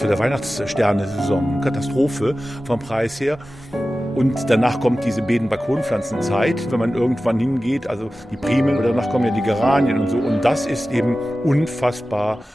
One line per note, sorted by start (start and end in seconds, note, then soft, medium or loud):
0.00 1.15 B1 soft
0.00 1.16 D3 soft
0.00 1.16 G#3 soft
0.00 1.16 G#4 soft
0.00 0.57 C#5 medium
0.56 0.77 D5 soft
0.76 1.19 E5 soft
1.18 3.69 C#2 soft
1.18 3.69 C#3 soft
1.18 3.69 G#3 soft
1.18 3.70 G#4 soft
1.18 3.29 F5 medium
3.73 6.11 F#2 soft
3.73 6.11 C#3 soft
3.73 6.11 A3 soft
3.73 6.12 F#4 soft
3.73 4.36 C#5 soft
4.36 4.57 E5 soft
4.56 4.97 F#5 soft
4.97 5.57 C#5 medium
5.56 5.76 D5 medium
5.76 6.15 C#5 soft
6.13 8.40 G#2 soft
6.13 8.40 F3 soft
6.13 8.41 B3 soft
6.13 8.41 F4 soft
6.13 8.44 B4 medium
8.42 9.59 G2 soft
8.42 9.60 G3 soft
8.42 9.60 B3 soft
8.42 9.60 D4 soft
8.42 9.02 D5 medium
9.01 9.22 F#5 medium
9.20 9.63 G5 medium
9.62 10.92 F#2 soft
9.62 10.92 A#3 soft
9.62 10.92 C#4 soft
9.62 10.93 F#4 soft
9.62 10.28 E5 medium
10.26 10.50 D5 medium
10.48 10.96 C#5 medium
10.94 12.42 B2 soft
10.94 12.42 B3 soft
10.94 12.42 D4 soft
10.94 12.42 F#4 soft
10.94 12.33 B4 soft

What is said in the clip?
vor der Weihnachtssterne-Saison. Katastrophe vom Preis her. Und danach kommt diese Beeten-Balkonpflanzenzeit, wenn man irgendwann hingeht, also die Primeln, und danach kommen ja die Geranien und so. Und das ist eben unfassbar,